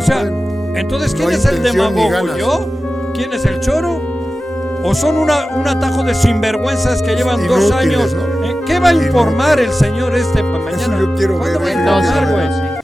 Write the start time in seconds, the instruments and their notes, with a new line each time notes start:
Already playing: tenor saxophone G#3, clarinet F4, soprano saxophone F5
0.12 bass clarinet F2, tenor saxophone G#3, clarinet F4, soprano saxophone D#5
0.66 tenor saxophone G#3, clarinet F4
0.92 soprano saxophone C#5
1.19 bass clarinet D#2, tenor saxophone A#3, clarinet G4, soprano saxophone C5
1.72 tenor saxophone A#3, clarinet G4
1.99 soprano saxophone A#4
2.25 bass clarinet E2, tenor saxophone C4, clarinet G4, soprano saxophone C5
2.78 tenor saxophone C4, clarinet G4, soprano saxophone C#5
3.32 bass clarinet E2, tenor saxophone C4, clarinet G4, soprano saxophone C5
3.86 tenor saxophone C4, clarinet G4, soprano saxophone A#4
4.40 bass clarinet E2, tenor saxophone C4, clarinet G4, soprano saxophone C5
4.94 tenor saxophone C4, clarinet G4, soprano saxophone E5
5.22 soprano saxophone F5
5.48 bass clarinet F2, tenor saxophone C4, clarinet G#4, soprano saxophone G5
6.00 tenor saxophone C4, clarinet G#4, soprano saxophone F5
6.52 bass clarinet F2, tenor saxophone C4, clarinet G#4, soprano saxophone D#5
7.04 tenor saxophone C4, clarinet G#4
7.30 soprano saxophone C#5
7.56 bass clarinet F2, tenor saxophone C#4, clarinet A#4, soprano saxophone C5
8.10 tenor saxophone C#4, clarinet A#4
8.35 soprano saxophone A#4
8.60 bass clarinet F2, tenor saxophone C4, clarinet G#4, soprano saxophone C5
9.13 tenor saxophone C4, clarinet G#4, soprano saxophone C#5
9.64 bass clarinet F2, tenor saxophone C4, clarinet G#4, soprano saxophone C5
10.17 tenor saxophone C4, clarinet G#4, soprano saxophone A#4
10.69 bass clarinet F2, tenor saxophone C4, clarinet G#4, soprano saxophone C5
11.21 tenor saxophone C4, clarinet G#4
11.73 bass clarinet F2, tenor saxophone C#4, clarinet A#4, soprano saxophone G#5
12.25 tenor saxophone C#4, clarinet A#4, soprano saxophone G5
12.76 bass clarinet F2, tenor saxophone C#4, clarinet A#4, soprano saxophone F5